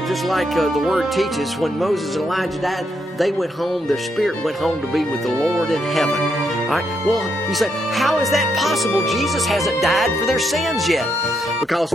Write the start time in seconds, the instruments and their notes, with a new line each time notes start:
Already playing: cello C3, viola D#4, violin D#5
0.11 violin F5
0.34 cello D2, viola D4, violin D5 F#5
0.83 cello D#2, viola C4, violin C5 G5
1.31 cello G2, viola A#3, violin A#4 G5
1.68 viola A3, violin A4
1.81 cello A2, viola G3, violin G4 A5
2.31 cello D3, viola F#3, violin F#4 A5
2.82 violin A5
3.07 violin A#5
3.33 violin C6
3.59 violin D6
3.84 cello A#2, violin A#4 A#5
4.33 cello A2, violin A4 A5, viola C5
4.56 cello F2, violin F4 F5
4.80 cello G2, violin G4 G5, viola A#4
5.04 cello A#2, violin A#4 A#5
5.28 cello A2, viola A4, violin A4 A5
5.76 cello D3, viola F#4, violin D5 D6
6.25 viola A#4
6.49 cello A#2, violin A#4 A#5
6.73 cello F#2, violin A4 C6, viola A4
7.20 cello G2, violin C5 A#5
7.45 violin D5
7.67 cello A2, viola D5, violin D5 A5
7.93 violin C5
8.16 cello G2, viola A#4, violin A#5
8.64 cello A2, viola G4, violin A#4 D6
9.11 cello F2, viola A#4, violin D5
9.58 cello D#2, violin C5 C6, viola C5
9.82 cello D#2, violin C5
10.05 cello D#2, viola G4, violin C5 A#5
10.29 cello D#2, violin C5
10.53 cello F2, viola A4, violin C5 A5
10.77 cello F2, violin C5
10.99 cello A#2, viola A#4, violin D5 F6
11.23 cello A#2, violin D5
11.46 cello A#2, violin D5 D6